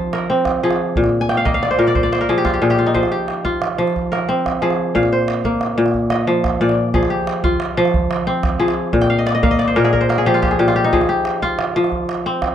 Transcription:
Already playing: kora F3 C4 D4 D#4 F4 G4 C5
0.13 kora A#4, calabash click
0.21 calabash click
0.30 kora C4
0.45 calabash thump, calabash click
0.63 kora F3 G#4
0.71 calabash click
0.96 kora A#2, calabash thump
1.04 calabash click
1.21 kora G#5
1.29 kora G5, calabash click
1.37 kora F5
1.45 kora A#3 D#5, calabash thump, calabash click
1.54 kora F5
1.63 kora D5, calabash click
1.70 kora C5, calabash click
1.79 kora A#2 A#4, calabash click
1.87 kora D5, calabash click
1.95 kora C5, calabash thump
2.03 kora D5
2.12 kora C5, calabash click
2.21 kora A#4, calabash click
2.29 kora F3 G#4
2.38 kora G4
2.45 kora F4, calabash thump, calabash click
2.54 kora G4
2.62 kora A#2 G#4
2.70 kora G4, calabash click
2.78 kora F4
2.86 kora D#4
2.94 kora F3 C5, calabash thump
3.03 calabash click
3.12 kora G4
3.28 calabash click
3.45 kora F4, calabash thump, calabash click
3.62 calabash click
3.70 calabash click
3.78 kora F3, calabash click
3.87 calabash click
3.96 calabash thump
4.12 kora A#4, calabash click
4.21 calabash click
4.29 kora C4
4.46 calabash thump, calabash click
4.62 kora F3 G#4
4.70 calabash click
4.95 kora A#2 F5, calabash thump, calabash click
5.03 calabash click
5.12 kora C5
5.28 calabash click
5.44 kora A#3, calabash thump, calabash click
5.61 calabash click
5.78 kora A#2, calabash click
5.86 calabash click
5.94 calabash thump
6.03 calabash click
6.10 kora D#5, calabash click
6.27 kora F3
6.44 calabash thump, calabash click
6.61 kora A#2 D5, calabash click
6.69 calabash click
6.78 calabash click
6.94 kora F3 G#4, calabash thump
7.03 calabash click
7.10 kora G4
7.27 calabash click
7.44 kora F4, calabash thump, calabash click
7.60 calabash click
7.69 calabash click
7.77 kora F3, calabash click
7.85 calabash click
7.94 calabash thump
8.11 calabash click
8.19 calabash click
8.27 kora C4
8.43 calabash thump, calabash click
8.60 kora F3 G#4
8.68 calabash click
8.93 kora A#2, calabash thump
9.01 kora G5, calabash click
9.10 kora F5
9.18 kora D#5
9.26 kora D5, calabash click
9.35 kora D#5
9.43 kora A#3 F5, calabash thump, calabash click
9.51 kora D#5
9.59 kora D5, calabash click
9.68 kora C5, calabash click
9.76 kora A#2 A#4, calabash click
9.84 kora G#4, calabash click
9.93 kora A#4, calabash thump
10.01 kora C5
10.09 kora A#4, calabash click
10.18 kora G#4, calabash click
10.26 kora F3 G4
10.34 kora F4
10.42 kora G4, calabash thump, calabash click
10.51 kora G#4
10.59 kora A#2 G4
10.68 kora F4, calabash click
10.76 kora G4
10.84 kora D#4
10.93 kora F3 G#4, calabash thump
11.01 calabash click
11.09 kora G4
11.25 calabash click
11.42 kora F4, calabash thump, calabash click
11.59 calabash click
11.67 calabash click
11.76 kora F3, calabash click
11.84 calabash click
11.92 calabash thump
12.09 calabash click
12.17 calabash click
12.26 kora C4
12.42 calabash thump, calabash click

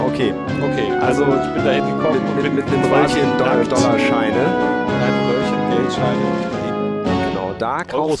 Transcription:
Already playing: tuba D2, trombone section A3, euphonium D4, trumpet section D5
0.07 snare
0.19 french horn section F#3 B3 F#4, trombone section B3, euphonium C#4, trumpet section C#5, snare
0.46 tuba D2, euphonium C4, trombone section C4, trumpet section C5, concert bass drum, snare
0.75 french horn section F#3 C4 F#4, snare
0.87 euphonium F#4, trumpet section F#5, snare
1.02 tuba D2, trombone section B3, concert bass drum, snare
1.28 french horn section F#3 C4 F#4, euphonium E4, trumpet section E5, snare
1.44 snare
1.56 tuba C#2, trombone section C#4, euphonium F4, trumpet section F5, concert bass drum, snare
1.72 snare
1.84 french horn section G#3 C#4 F4, snare
1.98 euphonium D4, trumpet section D5
2.10 tuba G#1, euphonium F3, trumpet section F4, concert bass drum, snare
2.25 snare
2.38 french horn section G#3 C#4 F4, snare
2.65 tuba D2, euphonium F#3, trombone section D4, trumpet section F#4, concert bass drum, snare, crash
2.95 french horn section F#3 A3 D4, snare
3.07 euphonium B3, trumpet section B4, snare
3.22 tuba A1, concert bass drum, snare
3.49 french horn section F#3 A3 D4, euphonium A3, trumpet section A4, snare
3.63 snare
3.76 tuba B1, euphonium C#4, trumpet section C#5, concert bass drum, snare
3.91 snare
4.04 french horn section F#3 G#3 D4, snare
4.31 tuba B1, euphonium B3, trombone section E4, trumpet section B4, concert bass drum, snare
4.45 snare
4.59 french horn section F#3 G#3 D4, trombone section D4, snare
4.85 tuba C#2, euphonium G#3, trombone section C#4, trumpet section G#4, concert bass drum, snare
5.13 french horn section F#3 B3 C#4, snare
5.28 snare
5.41 tuba G#1, trombone section B3, concert bass drum, snare
5.68 french horn section F#3 B3 C#4, euphonium F#3, trumpet section F#4, snare
5.83 snare
5.94 tuba C#2, euphonium F3, trombone section G#3, trumpet section F4, concert bass drum, snare
6.22 french horn section G#3 B3 C#4, trombone section C#4
6.51 tuba G#1, euphonium G#3, trombone section B3, trumpet section G#4, concert bass drum, snare
6.77 french horn section G#3 B3 C#4
7.05 tuba F#2, euphonium F#3, french horn section F#3 A3 C#4, trombone section F#3 A3, trumpet section F#4, concert bass drum, snare, crash

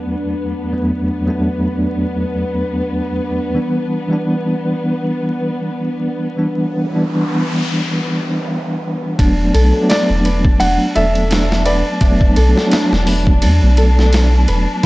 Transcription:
Already playing: tine electric piano E2 F#3 A3 B3 D4, string section B3, synth drone D4
0.72 tine electric piano E2 F#3 A3 B3 D4
1.26 tine electric piano E2 F#3 A3 B3
1.30 tine electric piano D4
3.54 tine electric piano E3 G3 B3 D4
4.09 tine electric piano E3 G3 B3
4.13 tine electric piano D4
6.36 tine electric piano E3 G3 B3 D4, noise sweep
6.90 tine electric piano E3 G3 B3
6.95 tine electric piano D4
9.18 sub bass E1, tine electric piano F#3 A3 B3 D4, string section D4, nylon-string guitar D4, kick, ride
9.54 sub bass B1, nylon-string guitar A4, ride
9.73 tine electric piano F#3 A3 B3
9.77 tine electric piano D4
9.89 nylon-string guitar D4, felt piano D5, snare, ride
10.10 sub bass E1
10.25 nylon-string guitar B4, ride
10.45 kick
10.60 sub bass E1, nylon-string guitar D4, felt piano F#5, ride
10.95 sub bass E1, nylon-string guitar A4, felt piano E5, ride
11.15 ride
11.30 nylon-string guitar D4, snare, ride
11.52 snare
11.65 nylon-string guitar B4, felt piano D5, ride
12.01 sub bass E1, tine electric piano F#3 A3 B3 D4, nylon-string guitar D4, kick, ride
12.21 kick
12.36 sub bass B1, nylon-string guitar A4, ride
12.55 tine electric piano F#3 A3 B3, snare
12.60 tine electric piano D4
12.71 nylon-string guitar D4, snare, ride
12.92 sub bass E1, snare
13.07 nylon-string guitar B4, open hi-hat
13.27 kick
13.42 sub bass E2, nylon-string guitar D4, ride
13.63 sub bass B1
13.77 nylon-string guitar A4, ride
13.99 snare
14.13 nylon-string guitar D4, snare, ride
14.48 sub bass E1, nylon-string guitar B4, ride

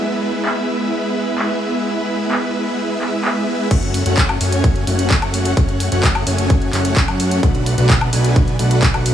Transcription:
0.00 supersaw synth G#3 B3 E4 B4 E5
0.45 clap
1.38 clap
2.31 clap
3.01 clap
3.25 clap
3.71 analog synth bass F#1, supersaw synth A3 C#4 F#4 C#5 F#5, kick, closed hi-hat, crash
3.83 closed hi-hat
3.94 open hi-hat
4.06 analog synth bass F#1, supersaw synth A3 C#4 F#4 C#5 F#5, closed hi-hat
4.18 kick, clap, closed hi-hat
4.29 closed hi-hat, high woodblock
4.41 analog synth bass F#1, supersaw synth A3 C#4 F#4 C#5 G#5, open hi-hat
4.52 closed hi-hat
4.64 kick, closed hi-hat
4.76 closed hi-hat
4.87 analog synth bass F#1, supersaw synth A3 C#4 F#4 C#5 F#5, open hi-hat
4.99 closed hi-hat
5.11 kick, clap, closed hi-hat
5.22 analog synth bass F#1, supersaw synth A3 C#4 F#4 C#5 F#5, closed hi-hat, high woodblock
5.34 open hi-hat
5.45 closed hi-hat
5.57 analog synth bass F#1, supersaw synth A3, kick, closed hi-hat
5.69 closed hi-hat
5.80 open hi-hat
5.92 analog synth bass F#1, supersaw synth A3 C#4 F#4 C#5 F#5, closed hi-hat
6.04 kick, clap, closed hi-hat
6.15 closed hi-hat, high woodblock
6.27 analog synth bass F#1, supersaw synth A3 C#4 F#4 C#5 G#5, open hi-hat
6.38 closed hi-hat
6.50 kick, closed hi-hat
6.62 closed hi-hat
6.73 analog synth bass F#1, supersaw synth A3 C#4 F#4 C#5 F#5, clap, open hi-hat
6.85 closed hi-hat
6.97 kick, clap, closed hi-hat
7.08 analog synth bass F#2, supersaw synth A3 C#4 F#4 C#5 F#5, closed hi-hat, high woodblock
7.20 open hi-hat
7.31 closed hi-hat
7.43 analog synth bass B1, supersaw synth A3 D4 F#4 B4 F#5, kick, closed hi-hat
7.55 closed hi-hat
7.66 open hi-hat
7.78 analog synth bass B1, supersaw synth A3 D4 F#4 B4 F#5, closed hi-hat
7.90 kick, clap, closed hi-hat
8.01 closed hi-hat, high woodblock
8.13 analog synth bass B1, supersaw synth A3 D4 F#4 B4 G#5, open hi-hat
8.24 closed hi-hat
8.36 kick, closed hi-hat
8.48 closed hi-hat
8.59 analog synth bass B1, supersaw synth A3 D4 F#4 B4 F#5, open hi-hat
8.71 closed hi-hat
8.83 kick, clap, closed hi-hat
8.94 analog synth bass B1, supersaw synth A3 D4 F#4 B4 F#5, closed hi-hat, high woodblock
9.06 open hi-hat

